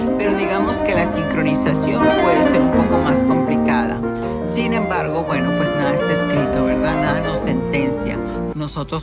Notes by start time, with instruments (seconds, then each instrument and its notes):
Already playing: grand piano C2
0.06 cello C4, grand piano D#4, violin C5
0.24 grand piano G3, cello D#4, violin D#5
0.34 cello G4, violin G5
0.41 grand piano D#4, cello F4, violin F5
0.58 grand piano G2, cello D#4, violin D#5
0.68 cello D4, violin D5
0.76 cello D#4, grand piano D#4, violin D#5
0.95 grand piano G#2, cello F4, violin F5
1.04 cello D#4, violin D#5
1.11 cello D4, grand piano D#4, violin D5
1.29 cello C4, grand piano C4
1.33 violin C5
1.48 grand piano D#4
1.66 grand piano D#3
1.83 grand piano D#4
1.99 grand piano C2, cello D#4, violin D#5
2.09 cello G4, violin G5
2.18 grand piano D#4, cello F4, violin F5
2.35 grand piano C4, cello D#4, violin D#5
2.45 cello D4, violin D5
2.53 cello C4, grand piano D#4, violin C5
2.72 grand piano F2, cello A#3, violin A#4
2.81 cello G#3, violin G#4
2.89 cello C4, grand piano F4 G#4, violin C5
3.09 grand piano A#2, cello C4, violin C5
3.29 grand piano G4
3.45 cello A#3, grand piano D#4, violin A#4
3.66 grand piano G4
3.85 grand piano A#2
4.03 grand piano F4 A#4
4.22 grand piano D#2, cello G3, violin A#4
4.41 cello F3, grand piano D#4
4.59 grand piano G4
4.76 grand piano D#5, violin F5
4.93 cello D#3, grand piano A#4, violin D#5
5.13 grand piano D#4
5.28 grand piano A#1, cello F3, violin D5
5.48 grand piano D4
5.65 cello G3, grand piano F4
5.82 violin C5, grand piano D5
5.99 cello F3, grand piano A#4, violin D5
6.19 grand piano D4
6.35 grand piano C2, cello G#3, violin D#5
6.53 grand piano C4
6.70 grand piano D#4
6.87 grand piano C5, violin G#5
6.95 violin F5
7.06 grand piano G#2, cello G#3, violin D#5
7.23 grand piano D#4 G#4, violin D5
7.33 violin C5
7.41 grand piano A#2, cello F3, violin A#4
7.60 grand piano A#3
7.78 cello A#3, grand piano D4
7.97 cello G#3, grand piano A#4
8.15 cello G3, grand piano F4
8.34 cello F3, grand piano A#3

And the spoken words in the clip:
pero digamos que la sincronización puede ser un poco más complicada. Sin embargo, bueno, pues nada está escrito, ¿verdad? Nada nos sentencia. Nosotros